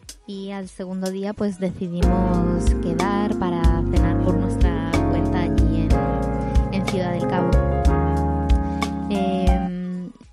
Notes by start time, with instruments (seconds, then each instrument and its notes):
0.09 closed hi-hat
1.06 closed hi-hat
2.01 fingered electric bass G#1, grand piano G#2 G#3 A#3 C4 F4, tonewheel organ F3 A#3 C4, kick, closed hi-hat
2.34 tonewheel organ A#3 C4 G4, closed hi-hat
2.66 kick, closed hi-hat
2.99 tonewheel organ A#3 C4 F4, cross-stick, closed hi-hat
3.32 closed hi-hat
3.64 fingered electric bass G1, kick, closed hi-hat
3.95 fingered electric bass G#1, grand piano G#2 A#3 C#4 D#4 F4, tonewheel organ F3 A#3 C#4 D#4 F4, kick, closed hi-hat
4.28 tonewheel organ A#4, closed hi-hat
4.55 tonewheel organ A#4
4.61 tonewheel organ G#4, kick, closed hi-hat
4.93 fingered electric bass F1, tonewheel organ D#3 A3 C#4 G#4, grand piano A3 C#4 D#4 F4, cross-stick, closed hi-hat
4.97 tonewheel organ D#4
5.25 closed hi-hat
5.58 fingered electric bass G#1, kick, closed hi-hat
5.90 fingered electric bass A#1, grand piano A#2 A#3 C4 C#4 G#4, tonewheel organ C#3 G#3 C5, kick, closed hi-hat
6.22 closed hi-hat
6.55 kick, closed hi-hat
6.87 cross-stick, closed hi-hat
7.20 grand piano C4 G#4, closed hi-hat
7.38 grand piano C#4 A#4
7.51 fingered electric bass C#2, tonewheel organ C#3 G#3 C4, grand piano F4 C#5, kick, closed hi-hat
7.71 grand piano G#4 F5
7.85 fingered electric bass D#2, grand piano D#3 C#4 D#4 F4, tonewheel organ F3 G#3 C#4, kick, closed hi-hat
7.90 grand piano G#4
8.17 closed hi-hat
8.49 kick, closed hi-hat
8.82 cross-stick, closed hi-hat
9.15 grand piano F5, closed hi-hat
9.47 grand piano G5, kick, closed hi-hat